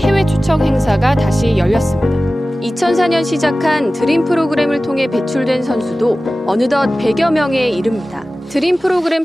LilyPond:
<<
  \new Staff \with { instrumentName = "Grand piano" } { \time 4/4 \key des \major \tempo 4 = 106 <c' ees' aes' c''>4 <c' ees' aes' c''>4 <c' ees' aes' c''>4 <c' ees' aes' c''>8 <bes des' ges' bes'>8~ | <bes des' ges' bes'>4 <bes des' ges' bes'>4 <bes des' ges' bes'>4 <bes des' ges' bes'>4 | <bes ees' ges' bes'>4 <bes ees' ges' bes'>4 <bes ees' ges' c''>4 <bes ees' ges' c''>4 | <aes des' f' aes'>1 | }
  \new Staff \with { instrumentName = "Grand piano" } { \clef bass \time 4/4 \key des \major aes,4. r2 r8 | r1 | ees4. r2 r8 | des,1 | }
  \new Staff \with { instrumentName = "Analog synth pad" } { \clef bass \time 4/4 \key des \major << { <ees c'>2.~ <ees c'>8 <des bes>8~ | <des bes>1 | <ees bes>1 | <f aes des'>1 | } \\ { aes2.~ aes8 ges8~ | ges1~ | ges1 | r1 | } >> }
  \new Staff \with { instrumentName = "Fingered electric bass" } { \clef bass \time 4/4 \key des \major aes,,8. aes,,8. aes,,4 aes,,8 f,,8 ges,,8 | r1 | r1 | r1 | }
>>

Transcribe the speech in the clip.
해외 초청 행사가 다시 열렸습니다. 2004년 시작한 드림 프로그램을 통해 배출된 선수도 어느덧 100여 명에 이릅니다. 드림 프로그램